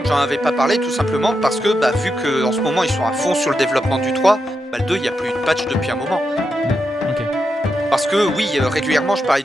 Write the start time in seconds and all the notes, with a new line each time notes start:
0.03 B3 B4, tombak dum
0.37 tombak ka
0.69 tombak tek
0.98 A3 A4, tombak dum
1.32 tombak tek
1.41 A3 B3
1.60 A3 A4
1.92 B3 B4, tombak dum
2.24 A3 A4
2.57 B3 B4, tombak tek
2.88 C4 C5, tombak dum
3.19 D4 D5
3.52 E4 E5
3.83 C4 C5, tombak dum
4.17 tombak ka
4.47 tombak tek
4.78 B3 B4, tombak dum
5.12 tombak tek
5.20 tombak ka
5.28 tombak tek
5.35 tombak ka
5.43 tombak tek
5.51 tombak ka
5.59 tombak tek
5.67 tombak ka
5.73 C4 C5, frame drum, tombak dum
6.04 D4 D5, tombak ka
6.37 E4 E5, tombak tek, frame drum
6.44 F#5
6.51 E4 E5
6.63 E4
6.69 D4 D5, frame drum, tombak dum
7.01 tombak tek, frame drum
7.17 D4
7.33 E4 E5
7.57 E5
7.64 D4 D5, frame drum, tombak dum
7.73 D4
7.80 D4
7.86 D4
7.94 D4
8.01 D4
8.08 D4
8.16 D4
8.23 D4
8.28 D4 C5, tombak tek, frame drum
8.41 D4
8.48 D4
8.52 D4
8.59 C4 C5, frame drum, tombak dum
8.90 C4 C5, tombak tek, frame drum
9.22 B3 B4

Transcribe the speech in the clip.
que j'en avais pas parlé, tout simplement parce que, bah, vu que en ce moment ils sont à fond sur le développement du 3, bah, le 2, il n'y a plus eu de patch depuis un moment. Ok. Parce que oui, euh, régulièrement je parlais